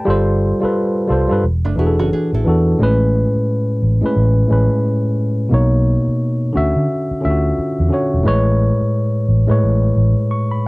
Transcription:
Already playing: G5
0.05 G1 G3 F4 A4
0.10 C5
0.60 G3 F4 A4, muted fingered electric bass stroke
0.65 B4
1.07 C2 G3 F4 A4
1.12 C5
1.28 G2 G3 F4 A4
1.33 B4
1.44 E1
1.65 F#1 A3 D4
1.75 E1 E3 B3 D4 E4 F#4
1.81 G#4
1.87 A4
1.99 F#1 C#4 F#4
2.13 D4 G#4, muted fingered electric bass stroke
2.33 A1 E4 A4
2.45 E2 E3 D4 F#4
2.49 A4
2.79 A1 A2 G#3 C#4
2.83 B4
3.36 muted fingered electric bass stroke
3.83 A1
4.01 A2 G#3 C#4
4.06 B4
4.16 A1
4.48 A1 A2 G#3 C#4
4.53 B4
5.49 B1 B2 A#3 D#4
5.54 C#5
6.08 muted fingered electric bass stroke
6.53 D2 D3 C#4 F#4
6.57 E5
6.76 D3
7.11 muted fingered electric bass stroke
7.20 D3 C#4 F4
7.25 D2 E5
7.30 F#4
7.58 muted fingered electric bass stroke
7.80 E2
7.89 D3 C#4 F#4
7.94 C#5
8.14 E1
8.23 A1 A2 G#3 B4
8.28 C#5
8.81 muted fingered electric bass stroke
9.29 A1
9.47 A2 G#3 B4
9.51 C#5
9.63 A1
9.97 A1
10.31 C#6
10.52 B5

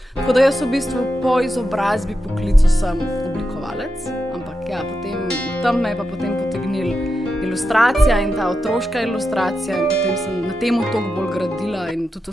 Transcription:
0.15 F2 F3 C4 F4 G#4
0.52 F4
0.87 C4
1.22 F3
1.58 F2
1.93 G2
2.28 G#2
2.64 F4
3.00 C4
3.34 G#3
3.71 F4
4.06 C4
4.40 F2
4.77 F4
5.12 A#3
5.30 C4
5.48 F3
5.84 F4
6.20 C4
6.54 C3
6.91 D#4
7.26 A#3
7.61 G3
7.95 D#4 D#5
8.32 A#3
8.66 F2 G#4 D#5
9.02 C4
9.38 G#4
9.73 D4 D5
9.90 F4
10.08 G#4
10.43 F4
10.79 G#2 G#4 C5
10.86 A#4
10.96 C5
11.16 C4
11.51 G#4
11.86 F4

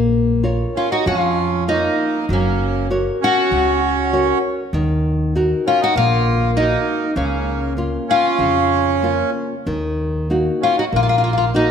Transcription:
Already playing: A#1 A#3
0.43 F4 A#4 C#5
0.75 C#4 F4
0.91 D#4 F#4
1.06 F2 F3 C#4 F4
1.68 A#3 D#4 F4 A#4 C#5
2.29 F#1 F#3 A#3 C#4
2.90 F#4 A#4 C#5
3.21 C#4 F#4
3.51 C#2 C#3
4.13 F#4 A#4 C#5
4.73 D#2 D#3
5.35 D#4 F#4 A#4
5.67 C#4 F4
5.81 D#4 F#4
5.95 A#1 A#3 F4
6.56 A#3 D#4 F#4 A#4
7.16 C#2 C#3 A#3 C#4
7.77 A#3 C#4 F4
8.09 C#4 F4
8.39 F2 C#3
9.02 A#3 C#4 F4
9.66 D#2 D#3
10.30 A#3 D#4 F#4
10.62 C#4 F4
10.78 D#4 F#4
10.92 A#1 A#3 F4
11.03 F4
11.09 F4
11.18 F4
11.24 F4
11.33 F4
11.38 F4
11.54 A#3 D#4 F#4

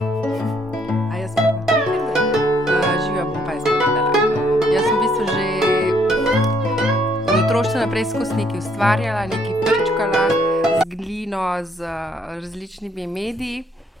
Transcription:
Already playing: A2 E4 A4 E5
0.23 C#4
0.36 A2 D5
0.73 E4
0.88 A2
1.36 A2 E5
1.68 A4 C#5
1.86 D3 F#4
2.15 B4
2.20 A3
2.34 D3 A4
2.67 F#4 B4
2.82 D3 C#5
3.34 D3
3.65 A4
3.70 F#4
3.80 B4
3.86 D3 F#4
4.14 A4
4.20 A3
4.35 D3
4.62 A4
4.70 F#4
4.78 B4
4.86 D3
5.27 C#5
5.32 D3
5.62 A4
5.66 F#4
5.81 A2 E4
6.10 B4
6.17 C#4
6.26 C#5
6.32 A2
6.65 E4
6.78 A2 C#5
7.28 A2 E5
7.64 A4
7.80 A2 E4
8.14 C#4
8.30 A2
8.65 E4
8.81 A2
9.30 A2 A4
9.62 A4 B4
9.78 E3 G#4
10.13 E4 B4
10.29 E3 C#5
10.64 G#4 E5
10.77 E3 F#5

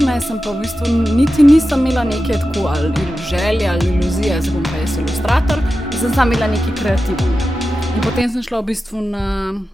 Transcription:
Already playing: D#2 C#4 E4 E5, riser
0.00 closed hi-hat
0.22 closed hi-hat
0.43 closed hi-hat
0.64 D#2, closed hi-hat
0.85 closed hi-hat
1.06 closed hi-hat
1.27 snare, closed hi-hat
1.48 C#2, closed hi-hat
1.69 closed hi-hat
1.90 C#2, closed hi-hat
2.12 closed hi-hat
2.33 D#2, closed hi-hat
2.54 closed hi-hat
2.75 closed hi-hat
2.96 C#2, snare, closed hi-hat
3.17 closed hi-hat
3.29 C#2
3.38 closed hi-hat
3.60 D#2, closed hi-hat
3.80 C#2 F#4, kick, closed hi-hat
4.02 closed hi-hat
4.23 closed hi-hat
4.44 closed hi-hat
4.65 snare, clap, closed hi-hat
4.87 closed hi-hat
5.08 closed hi-hat
5.28 kick, closed hi-hat
5.50 kick, closed hi-hat
5.71 D#2, closed hi-hat
5.92 closed hi-hat
6.13 kick, closed hi-hat
6.34 snare, clap, closed hi-hat
6.55 closed hi-hat
6.76 closed hi-hat
6.88 kick
6.98 closed hi-hat
7.19 kick, closed hi-hat
7.40 D#2, closed hi-hat
7.61 closed hi-hat
7.82 closed hi-hat
8.03 snare, clap, closed hi-hat

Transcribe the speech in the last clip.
Ne, sem pa v bistvu niti nisem imela neke tako ali želje ali iluzije, da bom pa jaz ilustrator, jaz sem sama imela nekaj kreativnega. In potem sem šla v bistvu na